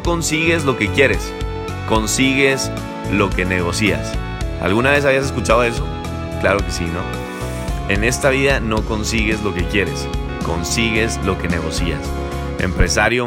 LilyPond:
<<
  \new Staff \with { instrumentName = "Analog synth pad" } { \time 4/4 \key cis \phrygian \tempo 4 = 110 << { e'''1~ | e'''1 | e'''1 | d'''2 cis'''2 |
cis'''1~ | cis'''1 | } \\ { <a' fis''>2.~ <a' fis''>8 <cis'' a''>8~ | <cis'' a''>1 | <d'' gis''>1 | <b' a''>2 <gis' eis''>2 |
<b' eis''>1~ | <b' eis''>1 | } >> }
  \new Staff \with { instrumentName = "Alto saxophone" } { \time 4/4 \key cis \phrygian r8 b'4. a'4 fis'4 | e'8 e'8 cis'4 cis'4 e'8 fis'8 | e'4. r8 gis'4 e'4 | fis'8 fis'4 e'8 eis'4. r8 |
r4 gis'8 b'8 gis'8. fis'16 eis'4 | eis'8 eis'8 cis'8 cis'8 eis'4 r4 | }
  \new Staff \with { instrumentName = "Clean electric guitar" } { \time 4/4 \key cis \phrygian <cis' e' a'>16 r16 <cis' e' a'>16 <cis' e' a'>16 r16 <cis' e' a'>16 <cis' e' a'>16 r8. <cis' e' a'>16 <cis' e' a'>16 <cis' e' a'>16 r8 <cis' e' a'>16 | <cis' e' a'>16 r16 <cis' e' a'>16 <cis' e' a'>16 r16 <cis' e' a'>16 <cis' e' a'>16 r8. <cis' e' a'>16 <cis' e' a'>16 r8 <cis' e' a'>16 r16 | <b d' gis'>16 r16 <b d' gis'>16 <b d' gis'>16 r16 <b d' gis'>16 <b d' gis'>16 r8. <b d' gis'>16 <b d' gis'>16 <b d' gis'>16 r8 <b d' gis'>16 | <d' fis' a'>16 r16 <d' fis' a'>16 <d' fis' a'>16 r16 <d' fis' a'>16 <d' fis' a'>16 r8. <cis' eis' gis'>16 <cis' eis' gis'>16 r16 <cis' eis' gis'>16 r8 |
<b eis' gis'>16 r16 <b eis' gis'>16 <b eis' gis'>16 r16 <b eis' gis'>16 <b eis' gis'>16 r8. <b eis' gis'>16 <b eis' gis'>16 <b eis' gis'>16 r8 <b eis' gis'>16 | <b eis' gis'>16 r16 <b eis' gis'>16 <b eis' gis'>16 r16 <b eis' gis'>16 <b eis' gis'>16 r8. <b eis' gis'>16 <b eis' gis'>16 <b eis' gis'>16 r8 <b eis' gis'>16 | }
  \new Staff \with { instrumentName = "Tine electric piano" } { \time 4/4 \key cis \phrygian <fis cis' e' a'>4. <fis cis' e' a'>4~ <fis cis' e' a'>16 <fis cis' e' a'>8. <e a cis' a'>8~ | <e a cis' a'>8 <e a cis' a'>4 <e a cis' a'>4.~ <e a cis' a'>16 r8. | <e b d' gis'>4. <e b d' gis'>4~ <e b d' gis'>16 <e b d' b'>4~ <e b d' b'>16 | <fis b d' a'>8 <fis b d' b'>4 <fis b d' fis'>8 <eis gis cis' gis'>4.~ <eis gis cis' gis'>16 r16 |
<eis b cis' gis'>8. <eis b cis' gis'>8. <eis b cis' eis'>8. <eis b cis' gis'>8 <eis b cis' gis'>4~ <eis b cis' gis'>16 | <eis b cis' eis'>8. <eis b cis' gis'>8. <eis b cis' gis'>8. <eis b cis' b'>8 <eis b cis' gis'>4~ <eis b cis' gis'>16 | }
  \new Staff \with { instrumentName = "Picked electric bass" } { \clef bass \time 4/4 \key cis \phrygian fis,,8 r16 fis,,8 r16 fis,,8. r16 fis,,8 fis,,8 a,,8~ | a,,8 r16 a,,8 r16 a,,8. r16 a,,8 a,,8 a,,8 | e,,8 r16 e,,8 r16 e,,8. r16 e,,8 e,,8 e,,8 | b,,8 r16 b,,8 r16 b,,8 cis,8 cis,8 cis,8 cis,8 |
cis,4~ cis,16 r16 cis,8 cis,8 cis,8 cis,8 cis,8 | cis,4~ cis,16 r16 cis,8 cis,8 cis,8 cis,8 cis,8 | }
  \new DrumStaff \with { instrumentName = "Drums" } \drummode { \time 4/4 <hh bd>8 hh8 <hh ss>8 hh8 <hh bd>16 hh16 <hh bd>8 <hh ss>8 <hh bd>8 | hh8 hh8 <hh ss>8 hh16 hh16 <hh bd>16 hh16 hh8 <hh ss>8 <hh bd>8 | <hh bd>8 hh8 <hh ss>8 hh8 <hh bd>16 hh16 <hh bd>8 <hh ss>8 hh8 | <hh bd>8 hh8 <hh ss>8 hh8 <hh bd>8 <hh bd>8 <hh ss>8 <hh bd>8 |
<cymc bd>8 hh16 bd16 <hh sn>8 <hh bd>8 hh8 <hh bd>8 <hh sn>8 hh8 | hh8 hh8 <hh sn>8 <hh bd>8 hh8 hh8 <hh sn>8 hh8 | }
>>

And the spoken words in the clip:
consigues lo que quieres, consigues lo que negocias. ¿Alguna vez habías escuchado eso? Claro que sí, ¿no? En esta vida no consigues lo que quieres, consigues lo que negocias. Empresario